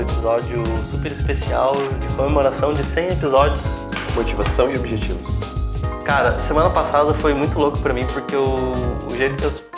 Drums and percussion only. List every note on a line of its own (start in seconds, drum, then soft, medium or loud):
0.00 closed hi-hat medium
0.11 kick loud
0.11 closed hi-hat medium
0.28 closed hi-hat medium
0.38 closed hi-hat medium
0.38 tambourine medium
0.55 closed hi-hat soft
0.65 snare loud
0.65 closed hi-hat medium
0.65 tambourine loud
0.82 closed hi-hat medium
0.92 kick loud
0.92 open hi-hat medium
0.92 tambourine medium
1.09 closed hi-hat medium
1.20 kick medium
1.20 closed hi-hat medium
1.20 tambourine medium
1.36 closed hi-hat medium
1.47 kick loud
1.47 closed hi-hat medium
1.47 tambourine medium
1.64 closed hi-hat medium
1.74 snare loud
1.74 closed hi-hat medium
1.74 tambourine medium
1.91 kick loud
1.91 closed hi-hat medium
2.01 closed hi-hat medium
2.01 tambourine medium
2.18 closed hi-hat medium
2.29 kick loud
2.29 closed hi-hat medium
2.45 closed hi-hat medium
2.56 closed hi-hat medium
2.56 tambourine medium
2.73 kick medium
2.73 closed hi-hat soft
2.83 snare loud
2.83 closed hi-hat medium
2.83 tambourine loud
3.00 closed hi-hat medium
3.10 kick medium
3.10 snare medium
3.10 open hi-hat medium
3.10 tambourine medium
3.28 closed hi-hat soft
3.37 closed hi-hat medium
3.37 tambourine medium
3.54 closed hi-hat soft
3.65 kick loud
3.65 closed hi-hat medium
3.65 tambourine medium
3.82 closed hi-hat medium
3.92 snare loud
3.92 closed hi-hat medium
3.92 tambourine loud
4.09 kick loud
4.09 closed hi-hat medium
4.20 open hi-hat medium
4.20 tambourine medium
4.37 closed hi-hat soft
4.47 kick loud
4.47 closed hi-hat medium
4.64 closed hi-hat medium
4.75 closed hi-hat medium
4.75 tambourine medium
4.92 closed hi-hat medium
5.02 snare loud
5.02 closed hi-hat medium
5.02 tambourine loud
5.19 closed hi-hat medium
5.29 kick loud
5.29 open hi-hat medium
5.29 tambourine medium
5.46 closed hi-hat medium
5.56 kick medium
5.56 closed hi-hat medium
5.56 tambourine medium
5.73 closed hi-hat medium
5.83 kick loud
5.83 closed hi-hat medium
5.83 tambourine medium
6.01 closed hi-hat medium
6.10 snare loud
6.10 closed hi-hat medium
6.10 tambourine loud
6.27 kick loud
6.27 closed hi-hat medium
6.38 closed hi-hat medium
6.38 tambourine medium
6.54 closed hi-hat medium
6.65 kick loud
6.65 closed hi-hat medium
6.82 closed hi-hat medium
6.92 closed hi-hat medium
6.92 tambourine medium
7.09 kick medium
7.09 closed hi-hat soft
7.20 snare loud
7.20 closed hi-hat medium
7.20 tambourine loud
7.37 closed hi-hat medium
7.47 kick loud
7.47 open hi-hat medium
7.47 tambourine medium
7.64 closed hi-hat soft
7.74 kick medium
7.74 closed hi-hat medium
7.74 tambourine medium
7.91 closed hi-hat medium
8.02 kick loud
8.02 closed hi-hat medium
8.02 tambourine medium
8.19 closed hi-hat medium
8.29 snare loud
8.29 closed hi-hat medium
8.29 tambourine loud
8.46 kick loud
8.46 closed hi-hat medium
8.57 closed hi-hat medium
8.57 tambourine medium
8.73 closed hi-hat medium
8.84 kick loud
8.84 closed hi-hat medium
9.01 closed hi-hat medium
9.11 closed hi-hat medium
9.11 tambourine medium
9.28 closed hi-hat soft
9.38 snare loud
9.38 closed hi-hat medium
9.38 tambourine loud
9.55 closed hi-hat medium